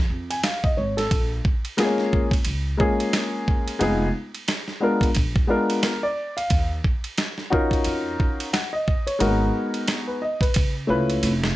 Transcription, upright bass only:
0, 0, Header, 1, 2, 480
1, 0, Start_track
1, 0, Tempo, 674157
1, 792, Time_signature, 4, 2, 24, 8
1, 8226, End_track
2, 0, Start_track
2, 0, Title_t, "Upright bass"
2, 0, Program_c, 0, 32
2, 69, Note_on_c, 0, 41, 88
2, 269, Note_off_c, 0, 41, 0
2, 455, Note_on_c, 0, 41, 75
2, 536, Note_off_c, 0, 41, 0
2, 553, Note_on_c, 0, 32, 81
2, 751, Note_off_c, 0, 32, 0
2, 792, Note_on_c, 0, 34, 99
2, 990, Note_off_c, 0, 34, 0
2, 1754, Note_on_c, 0, 37, 77
2, 1951, Note_off_c, 0, 37, 0
2, 2713, Note_on_c, 0, 29, 114
2, 2911, Note_off_c, 0, 29, 0
2, 3679, Note_on_c, 0, 34, 84
2, 3874, Note_off_c, 0, 34, 0
2, 4633, Note_on_c, 0, 39, 111
2, 4831, Note_off_c, 0, 39, 0
2, 5596, Note_on_c, 0, 41, 78
2, 5793, Note_off_c, 0, 41, 0
2, 6556, Note_on_c, 0, 32, 111
2, 6752, Note_off_c, 0, 32, 0
2, 7521, Note_on_c, 0, 49, 78
2, 7754, Note_on_c, 0, 37, 90
2, 7764, Note_off_c, 0, 49, 0
2, 7951, Note_off_c, 0, 37, 0
2, 7994, Note_on_c, 0, 29, 106
2, 8191, Note_off_c, 0, 29, 0
2, 8226, End_track
0, 0, End_of_file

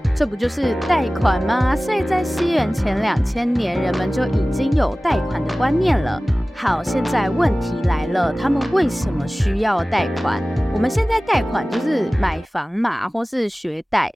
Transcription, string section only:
0, 0, Header, 1, 2, 480
1, 0, Start_track
1, 0, Tempo, 779221
1, 28, Time_signature, 4, 2, 24, 8
1, 7671, End_track
2, 0, Start_track
2, 0, Title_t, "String section"
2, 0, Program_c, 0, 48
2, 0, Note_on_c, 0, 51, 74
2, 0, Note_on_c, 0, 72, 68
2, 0, Note_on_c, 0, 79, 85
2, 1948, Note_on_c, 0, 74, 72
2, 3843, Note_off_c, 0, 51, 0
2, 3844, Note_off_c, 0, 72, 0
2, 3844, Note_off_c, 0, 79, 0
2, 3869, Note_on_c, 0, 60, 76
2, 3869, Note_on_c, 0, 81, 90
2, 3870, Note_on_c, 0, 58, 72
2, 5764, Note_off_c, 0, 74, 0
2, 5770, Note_off_c, 0, 58, 0
2, 5770, Note_off_c, 0, 60, 0
2, 5770, Note_off_c, 0, 81, 0
2, 5788, Note_on_c, 0, 77, 71
2, 5789, Note_on_c, 0, 67, 69
2, 5789, Note_on_c, 0, 79, 89
2, 5790, Note_on_c, 0, 63, 81
2, 7452, Note_off_c, 0, 63, 0
2, 7452, Note_off_c, 0, 67, 0
2, 7452, Note_off_c, 0, 77, 0
2, 7467, Note_on_c, 0, 75, 71
2, 7468, Note_on_c, 0, 54, 70
2, 7468, Note_on_c, 0, 60, 78
2, 7671, Note_off_c, 0, 54, 0
2, 7671, Note_off_c, 0, 60, 0
2, 7671, Note_off_c, 0, 75, 0
2, 7671, Note_off_c, 0, 79, 0
2, 7671, End_track
0, 0, End_of_file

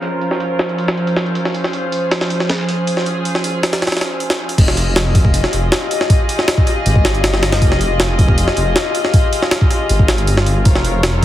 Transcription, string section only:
0, 0, Header, 1, 2, 480
1, 0, Start_track
1, 0, Key_signature, -4, "minor"
1, 0, Tempo, 379747
1, 30, Time_signature, 4, 2, 24, 8
1, 14217, End_track
2, 0, Start_track
2, 0, Title_t, "String section"
2, 0, Program_c, 0, 48
2, 0, Note_on_c, 0, 53, 73
2, 0, Note_on_c, 0, 61, 69
2, 0, Note_on_c, 0, 65, 68
2, 0, Note_on_c, 0, 70, 68
2, 0, Note_on_c, 0, 72, 80
2, 1911, Note_off_c, 0, 70, 0
2, 1950, Note_on_c, 0, 68, 72
2, 5740, Note_off_c, 0, 65, 0
2, 5740, Note_off_c, 0, 72, 0
2, 5741, Note_off_c, 0, 53, 0
2, 5741, Note_off_c, 0, 61, 0
2, 5752, Note_off_c, 0, 68, 0
2, 5789, Note_on_c, 0, 75, 88
2, 5790, Note_on_c, 0, 67, 74
2, 5790, Note_on_c, 0, 68, 72
2, 5792, Note_on_c, 0, 65, 83
2, 13420, Note_off_c, 0, 67, 0
2, 13420, Note_off_c, 0, 68, 0
2, 13420, Note_off_c, 0, 75, 0
2, 13473, Note_on_c, 0, 70, 75
2, 13473, Note_on_c, 0, 72, 74
2, 13473, Note_on_c, 0, 73, 89
2, 14217, Note_off_c, 0, 65, 0
2, 14217, Note_off_c, 0, 70, 0
2, 14217, Note_off_c, 0, 72, 0
2, 14217, Note_off_c, 0, 73, 0
2, 14217, End_track
0, 0, End_of_file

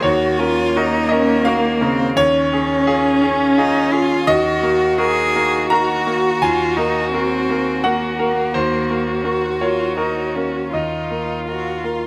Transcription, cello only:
0, 0, Header, 1, 2, 480
1, 0, Start_track
1, 0, Tempo, 708383
1, 26, Time_signature, 3, 2, 24, 8
1, 6265, Tempo, 739827
1, 8097, End_track
2, 0, Start_track
2, 0, Title_t, "Cello"
2, 0, Program_c, 0, 42
2, 32, Note_on_c, 0, 66, 76
2, 274, Note_on_c, 0, 65, 86
2, 284, Note_off_c, 0, 66, 0
2, 522, Note_on_c, 0, 63, 77
2, 532, Note_off_c, 0, 65, 0
2, 762, Note_on_c, 0, 61, 84
2, 772, Note_off_c, 0, 63, 0
2, 999, Note_on_c, 0, 58, 75
2, 1009, Note_off_c, 0, 61, 0
2, 1235, Note_on_c, 0, 60, 78
2, 1245, Note_off_c, 0, 58, 0
2, 1466, Note_off_c, 0, 60, 0
2, 1470, Note_on_c, 0, 61, 82
2, 2430, Note_on_c, 0, 63, 86
2, 2440, Note_off_c, 0, 61, 0
2, 2663, Note_on_c, 0, 65, 84
2, 2674, Note_off_c, 0, 63, 0
2, 2908, Note_on_c, 0, 66, 85
2, 2918, Note_off_c, 0, 65, 0
2, 3379, Note_on_c, 0, 68, 87
2, 3389, Note_off_c, 0, 66, 0
2, 3859, Note_off_c, 0, 68, 0
2, 3863, Note_on_c, 0, 66, 84
2, 4351, Note_on_c, 0, 65, 79
2, 4362, Note_off_c, 0, 66, 0
2, 4585, Note_on_c, 0, 63, 68
2, 4595, Note_off_c, 0, 65, 0
2, 4822, Note_off_c, 0, 63, 0
2, 4826, Note_on_c, 0, 60, 76
2, 5316, Note_on_c, 0, 58, 63
2, 5326, Note_off_c, 0, 60, 0
2, 6275, Note_on_c, 0, 66, 52
2, 6284, Note_off_c, 0, 58, 0
2, 6508, Note_on_c, 0, 65, 57
2, 6518, Note_off_c, 0, 66, 0
2, 6734, Note_off_c, 0, 65, 0
2, 6738, Note_on_c, 0, 63, 53
2, 6985, Note_on_c, 0, 61, 46
2, 6995, Note_off_c, 0, 63, 0
2, 7228, Note_on_c, 0, 63, 40
2, 7237, Note_off_c, 0, 61, 0
2, 7660, Note_off_c, 0, 63, 0
2, 7717, Note_on_c, 0, 66, 50
2, 7959, Note_on_c, 0, 65, 41
2, 7969, Note_off_c, 0, 66, 0
2, 8097, Note_off_c, 0, 65, 0
2, 8097, End_track
0, 0, End_of_file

